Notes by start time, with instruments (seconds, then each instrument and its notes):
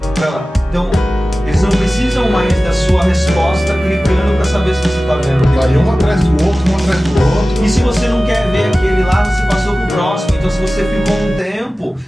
Already playing: 808-style bass G1, analog synth pad D#3 C#4 G4, grand piano D#3 D#4 G4 A#4 C#5 D#5 G#5
0.00 grand piano G5, closed hi-hat
0.16 grand piano D#5, snare, closed hi-hat
0.38 grand piano D#5
0.55 808-style bass D#1, kick, closed hi-hat
0.92 808-style bass G#1, analog synth pad A#2 B2 F#4, grand piano G#3 D#4 F#4 A#4, kick, closed hi-hat
0.97 grand piano B4
1.33 closed hi-hat
1.52 808-style bass G#1, grand piano G#3 D#4 F#4 G#4, kick
1.57 grand piano B4
1.71 alto saxophone B4, snare, closed hi-hat
2.11 closed hi-hat
2.30 grand piano G#3 D#4 F#4 A#4
2.35 grand piano B4
2.50 808-style bass G#1, alto saxophone C#5, kick, closed hi-hat
2.89 808-style bass D2, kick, closed hi-hat
3.02 closed hi-hat
3.15 closed hi-hat
3.26 grand piano D3 A3 E4 F4 G4, analog synth pad F3 C4 G4 E5, alto saxophone D5, snare, closed hi-hat
3.31 grand piano C5
3.67 closed hi-hat
4.04 808-style bass C#2, grand piano C#3 G#3 D#4 E4 F#4, analog synth pad E3 B3 F#4 D#5, alto saxophone C#5, kick, closed hi-hat
4.08 grand piano B4
4.44 alto saxophone B4, closed hi-hat
4.83 snare, closed hi-hat
5.23 closed hi-hat
5.42 808-style bass C#2, grand piano C#3 G#3 D#4 E4 F#4, kick
5.46 grand piano B4
5.62 closed hi-hat
5.98 grand piano C#3 G#3 D#4 E4 F#4, 808-style bass C#3, kick, closed hi-hat
6.03 grand piano G#4
6.21 808-style bass C#2, kick, closed hi-hat
6.39 snare, closed hi-hat
6.53 snare
6.66 snare
6.78 snare, open hi-hat
6.92 snare
7.05 snare
7.15 808-style bass G#1, analog synth pad A#2 B2 F#4, grand piano G#3 D#4 F#4 A#4, kick, crash
7.20 grand piano B4
7.56 closed hi-hat
7.75 808-style bass G#1, grand piano G#3 D#4 F#4 A#4, kick
7.80 grand piano C#5
7.94 alto saxophone D#5, snare, closed hi-hat
8.35 closed hi-hat
8.53 808-style bass G#2, grand piano G#3 D#4 F#4 A#4
8.58 grand piano B4
8.73 808-style bass G#1, alto saxophone F#5, kick, closed hi-hat
9.12 808-style bass G#1, alto saxophone F#5, kick, closed hi-hat
9.25 closed hi-hat
9.38 closed hi-hat
9.51 snare, closed hi-hat
9.88 analog synth pad C#3 G3 D#4, grand piano D#3 D#4 G4 A#4, alto saxophone D#5, closed hi-hat
9.93 grand piano C#5
10.29 808-style bass D#1, alto saxophone C#5, kick, closed hi-hat
10.67 closed hi-hat
11.06 snare, closed hi-hat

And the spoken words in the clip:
para. Então, eles não precisam mais da sua resposta clicando para saber se você tá vendo aquele Vai um atrás do outro, um atrás do outro. E se você não quer ver aquele lá, você passou pro próximo. Então, se você ficou um tempo,